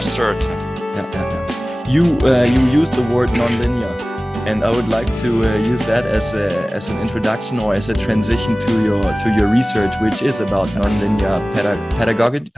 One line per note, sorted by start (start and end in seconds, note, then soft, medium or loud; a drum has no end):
0.00 0.43 A1 loud
0.00 2.15 G3 medium
0.00 2.16 A3 medium
0.00 2.16 C#4 medium
0.00 2.17 E4 medium
0.00 7.91 G4 medium
0.00 1.51 A4 medium
0.00 2.18 A4 medium
0.00 1.48 C#5 medium
0.00 2.18 C#5 medium
0.00 1.92 E5 soft
0.00 2.18 E5 medium
0.00 2.18 A5 medium
0.04 0.20 A3 medium
0.04 0.20 C#4 medium
0.04 0.20 G4 medium
0.04 0.78 A4 loud
0.04 snare loud
0.04 closed hi-hat loud
0.04 high conga medium
0.23 muted clean electric guitar stroke soft
0.23 closed hi-hat medium
0.40 0.72 G1 medium
0.40 0.53 A3 medium
0.40 0.53 C#4 medium
0.40 0.53 G4 medium
0.40 kick medium
0.40 closed hi-hat medium
0.58 muted clean electric guitar stroke soft
0.58 closed hi-hat soft
0.76 1.17 A4 medium
0.76 muted clean electric guitar stroke soft
0.76 closed hi-hat medium
0.76 muted conga medium
0.94 muted clean electric guitar stroke soft
0.94 closed hi-hat medium
1.12 1.44 E1 medium
1.12 1.28 A3 medium
1.12 1.28 C#4 medium
1.12 1.28 G4 medium
1.12 1.86 C#5 loud
1.12 closed hi-hat medium
1.30 closed hi-hat soft
1.48 1.81 A3 medium
1.48 1.82 C#4 medium
1.48 1.82 G4 loud
1.48 2.52 C#5 medium
1.48 snare loud
1.48 closed hi-hat medium
1.48 high conga medium
1.67 closed hi-hat medium
1.84 2.16 G#1 medium
1.84 muted clean electric guitar stroke soft
1.84 closed hi-hat medium
2.01 muted clean electric guitar stroke soft
2.01 snare soft
2.01 closed hi-hat medium
2.01 high conga medium
2.18 3.28 G1 loud
2.18 5.02 G3 medium
2.18 5.03 B3 medium
2.18 5.04 D4 medium
2.18 5.05 D4 medium
2.18 5.05 F#5 medium
2.18 5.04 F#5 medium
2.18 5.05 B5 medium
2.18 kick loud
2.18 closed hi-hat medium
2.18 muted conga soft
2.24 5.05 B4 medium
2.39 closed hi-hat medium
2.52 2.60 F#4 medium
2.52 closed hi-hat medium
2.56 2.71 B3 medium
2.56 2.72 D4 loud
2.56 2.72 F#4 medium
2.56 3.29 G4 medium
2.56 4.74 E5 medium
2.56 kick medium
2.74 closed hi-hat soft
2.92 3.07 B3 medium
2.92 3.07 D4 medium
2.92 3.08 F#4 medium
2.92 snare loud
2.92 closed hi-hat loud
2.92 high conga medium
3.10 muted clean electric guitar stroke soft
3.10 closed hi-hat medium
3.28 3.64 F#1 medium
3.28 3.40 B3 medium
3.28 3.40 D4 medium
3.28 3.40 G4 medium
3.28 3.67 A4 medium
3.28 kick medium
3.28 closed hi-hat medium
3.45 muted clean electric guitar stroke soft
3.45 closed hi-hat soft
3.63 3.95 E1 loud
3.63 4.04 B4 loud
3.63 muted clean electric guitar stroke soft
3.63 kick loud
3.63 closed hi-hat loud
3.63 muted conga medium
3.81 muted clean electric guitar stroke soft
3.81 closed hi-hat medium
3.99 4.15 B3 medium
3.99 4.15 D4 medium
3.99 4.15 F#4 medium
3.99 4.73 G4 medium
3.99 muted fingered electric bass stroke soft
3.99 closed hi-hat medium
4.17 4.49 F#1 medium
4.17 muted clean electric guitar stroke soft
4.17 closed hi-hat medium
4.34 4.50 B3 medium
4.34 4.51 D4 medium
4.34 4.51 F#4 medium
4.34 high conga medium
4.53 4.70 G1 medium
4.53 muted clean electric guitar stroke soft
4.71 5.03 A#1 medium
4.71 4.83 B3 medium
4.71 4.83 D4 medium
4.71 4.84 F#4 medium
4.71 snare medium
4.89 muted clean electric guitar stroke soft
4.89 snare loud
4.89 high conga medium
5.05 6.17 A1 loud
5.05 7.91 C#3 medium
5.05 7.90 G3 medium
5.05 7.90 A3 medium
5.05 7.92 A4 medium
5.05 7.92 E5 medium
5.05 7.92 A5 medium
5.05 kick loud
5.05 crash medium
5.05 muted conga soft
5.09 7.92 E4 medium
5.09 7.92 A4 medium
5.26 closed hi-hat medium
5.43 5.58 A3 medium
5.43 5.59 C#4 medium
5.43 5.59 G4 medium
5.43 kick medium
5.43 closed hi-hat medium
5.47 5.84 A4 loud
5.61 snare soft
5.61 closed hi-hat soft
5.79 5.94 A3 medium
5.79 5.95 C#4 medium
5.79 5.95 G4 medium
5.79 6.53 D5 loud
5.79 snare loud
5.79 closed hi-hat loud
5.79 high conga medium
5.97 muted clean electric guitar stroke soft
5.97 closed hi-hat soft
6.15 6.46 G1 medium
6.15 6.27 A3 medium
6.15 6.27 C#4 medium
6.15 6.28 G4 medium
6.15 kick medium
6.15 closed hi-hat medium
6.34 muted clean electric guitar stroke soft
6.34 closed hi-hat soft
6.50 6.66 C#5 loud
6.50 muted clean electric guitar stroke soft
6.50 closed hi-hat loud
6.50 muted conga medium
6.69 muted clean electric guitar stroke soft
6.69 closed hi-hat medium
6.83 6.91 A#4 medium
6.87 7.19 E1 medium
6.87 7.03 A3 medium
6.87 7.03 C#4 medium
6.87 7.03 G4 medium
6.87 7.60 B4 medium
6.87 closed hi-hat medium
6.87 muted conga soft
7.05 muted clean electric guitar stroke soft
7.05 closed hi-hat medium
7.23 7.57 A3 medium
7.23 7.57 C#4 medium
7.23 7.57 G4 loud
7.23 snare loud
7.23 closed hi-hat medium
7.23 high conga medium
7.42 closed hi-hat medium
7.60 7.91 G#1 medium
7.60 muted clean electric guitar stroke soft
7.60 closed hi-hat medium
7.76 muted clean electric guitar stroke soft
7.76 closed hi-hat medium
7.76 high conga medium
7.93 8.99 G1 loud
7.93 10.78 G3 medium
7.93 10.79 B3 medium
7.93 10.79 D4 medium
7.93 12.27 B4 medium
7.93 10.80 D5 medium
7.93 10.80 B5 medium
7.93 kick loud
7.93 closed hi-hat medium
7.93 muted conga soft
7.97 10.80 F#3 medium
7.97 10.81 B4 medium
8.13 closed hi-hat soft
8.30 8.46 B3 medium
8.30 8.47 D4 medium
8.30 8.47 F#4 loud
8.30 9.08 B4 loud
8.30 kick loud
8.30 closed hi-hat medium
8.49 closed hi-hat soft
8.67 8.82 B3 medium
8.67 8.83 D4 medium
8.67 8.83 F#4 medium
8.67 snare loud
8.67 closed hi-hat loud
8.67 high conga medium
8.85 muted clean electric guitar stroke soft
8.85 closed hi-hat medium
9.03 9.34 F#1 medium
9.03 9.15 B3 medium
9.03 9.15 D4 medium
9.03 9.16 G4 medium
9.03 9.43 G5 loud
9.03 kick medium
9.03 closed hi-hat medium
9.21 muted clean electric guitar stroke soft
9.21 closed hi-hat soft
9.38 10.17 F#5 loud
9.38 muted clean electric guitar stroke soft
9.38 kick loud
9.38 closed hi-hat loud
9.38 muted conga medium
9.57 muted clean electric guitar stroke soft
9.57 closed hi-hat medium
9.74 10.07 E1 medium
9.74 9.90 B3 medium
9.74 9.90 D4 medium
9.74 9.91 F#4 medium
9.74 closed hi-hat medium
9.74 muted conga soft
9.93 muted clean electric guitar stroke soft
9.93 closed hi-hat medium
10.11 10.67 D5 medium
10.11 muted clean electric guitar stroke soft
10.11 snare loud
10.11 closed hi-hat medium
10.11 high conga medium
10.29 10.45 B3 medium
10.29 10.45 D4 medium
10.29 10.44 F#4 medium
10.29 closed hi-hat medium
10.47 10.79 A#1 medium
10.47 muted clean electric guitar stroke soft
10.47 closed hi-hat medium
10.64 muted clean electric guitar stroke soft
10.64 snare soft
10.64 closed hi-hat medium
10.64 high conga medium
10.81 11.46 A1 loud
10.81 12.27 G3 medium
10.81 12.27 A3 medium
10.81 12.27 C#4 medium
10.81 12.27 E4 medium
10.81 12.27 C#5 medium
10.81 12.27 E5 medium
10.81 12.27 F#5 medium
10.81 12.27 A5 medium
10.81 kick loud
10.81 closed hi-hat medium
10.81 muted conga soft
10.86 12.27 A4 medium
11.02 12.27 A5 medium
11.02 closed hi-hat medium
11.19 11.34 A3 medium
11.19 11.35 C#4 medium
11.19 11.35 G4 loud
11.19 11.95 G4 loud
11.19 kick medium
11.19 closed hi-hat medium
11.37 closed hi-hat soft
11.54 11.70 A3 medium
11.54 11.70 C#4 medium
11.54 11.70 G4 medium
11.54 muted fingered electric bass stroke soft
11.54 snare loud
11.54 closed hi-hat loud
11.54 high conga medium
11.73 12.05 E2 medium
11.73 muted clean electric guitar stroke medium
11.73 closed hi-hat medium
11.91 12.03 A3 medium
11.91 12.03 C#4 medium
11.91 12.03 G4 medium
11.91 12.27 A4 loud
11.91 kick medium
11.91 closed hi-hat medium
12.09 muted clean electric guitar stroke soft
12.09 closed hi-hat soft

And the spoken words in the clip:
certain. Yeah, yeah, yeah. You uh, you used the word nonlinear, and I would like to uh, use that as a as an introduction or as a transition to your to your research, which is about nonlinear pedag- pedagogy.